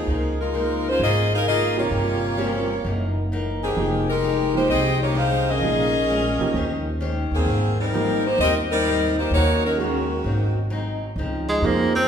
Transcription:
Already playing: F3 A#3 D#4 G#4
0.07 C#2 C#3 F3 A#3 D#4
0.40 G#3 D#4 F4 A#4
0.54 C#3 F3 A#3 D#4
0.88 G#3 C#4 F4 C5
0.99 G#1 C#3 F3 A#3 D#4 F4 G#4 D#5
1.34 D#4 G#4 A#4 F5
1.47 C#3 F3 A#3 D#4 F4 G#4 D#5
1.77 C3 G3 A#3 F4 G4 A#4 C#5
1.91 G1 G2 F3 A#3 C#4
2.37 G2 F3 G3 A#3 C4 C#4 F4 A#4
2.85 F#1 F#2 E3 A#3 D#4
3.32 F#2 E3 A#3 D#4
3.64 D#3 C4 G4 G#4
3.76 F1 F3 G#3 A#3 D#4 G4
4.09 G#3 D#4 G4 A#4
4.23 F3 G#3 D#4 G4
4.54 F3 G#3 A#3 D#4 G4 C5
4.69 C2 F3 G#3 C4 D#4 G4 G#4 D#5
5.03 A#3 D#4 G4 C#5
5.15 F3 G#3 D#4 G4 G#4 C5 F5
5.49 C#4 G#4 A#4 D#5
5.61 A#1 A#2 F3 G#3 A#3 C#4 D#4 F4 G#4
6.09 A#2 G#3 C#4 F4
6.39 A#2 F3 A#3 D#4 G4
6.54 D#2 D#3 C#4 G4 C5
7.00 D#3 C#4 G4 C5
7.31 D#2 D#3 A#3 C4 G#4
7.46 G#1 G#2 G3 C4 F4
7.80 G3 C4 D#4 A#4
7.93 G#2 F3 G3 A#3 C4 D#4 F4 G4
8.26 A#3 D#4 G4 C5
8.39 D#2 G#2 G3 C4 F4 G4 A#4 D#5
8.71 G3 C4 D#4 A#4
8.85 G#2 G3 C4 F4
9.18 A#3 D#4 G4 C5
9.31 D#2 D#3 A#3 C#4 D#4 F#4 C#5
9.64 F#3 C#4 D#4 A#4
9.78 D#3 G#3 A#3 C#4 F#4 A#4
10.24 G#1 G#2 F#3 C4 D#4
10.70 G#2 F#3 C4 D#4
11.16 C#2 C#3 F3 C4 D#4
11.49 G#3
11.62 F2 C#3 F3 A#3 C4 D#4 G#4 C5
11.66 A#3
11.95 C4

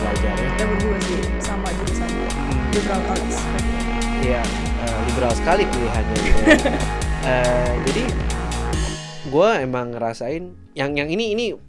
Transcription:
Already playing: A#1 F#3 G#3 D#4 B4
0.16 kick, closed hi-hat
0.27 F#1
0.37 closed hi-hat
0.59 closed hi-hat
0.80 kick, closed hi-hat
0.92 G#1
1.02 snare, closed hi-hat
1.13 G#1
1.23 kick, closed hi-hat
1.44 G#1, closed hi-hat
1.66 open hi-hat
1.87 F#1 A#3 F#4 G#4, kick, closed hi-hat, ride
2.09 closed hi-hat
2.30 F#1, closed hi-hat, ride
2.52 C#2 G#3, kick, closed hi-hat
2.73 F#1, snare, closed hi-hat, ride
2.94 A#1, closed hi-hat
3.16 A#3, closed hi-hat, ride
3.37 G#1, open hi-hat
3.59 kick, closed hi-hat, ride
3.70 E1
3.80 closed hi-hat
4.02 closed hi-hat, ride
4.23 kick, closed hi-hat
4.34 G#1
4.44 snare, closed hi-hat, ride
4.66 kick, closed hi-hat
4.87 closed hi-hat, ride
4.99 C#2
5.09 open hi-hat
5.30 F#1 G#3, kick, closed hi-hat, ride
5.52 closed hi-hat
5.73 F#1, closed hi-hat, ride
5.94 C#2 E3, kick, closed hi-hat
6.16 F#1, snare, closed hi-hat, ride
6.37 A#1, closed hi-hat
6.59 D#3, closed hi-hat, ride
6.80 G#1, open hi-hat
7.02 kick, closed hi-hat, ride
7.13 E1
7.23 closed hi-hat
7.44 closed hi-hat, ride
7.66 kick, closed hi-hat
7.77 F#1
7.87 snare, closed hi-hat, ride
8.09 kick, closed hi-hat
8.20 A#1, kick
8.30 closed hi-hat, ride
8.52 open hi-hat
8.73 G#1 D#3, kick, crash

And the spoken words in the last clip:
belajarnya Kita berdua sih sama jurusannya. Mm, Liberal arts, by the way. Iya, eh, liberal sekali pilihannya gitu ya. Eh, jadi gue emang ngerasain yang yang ini ini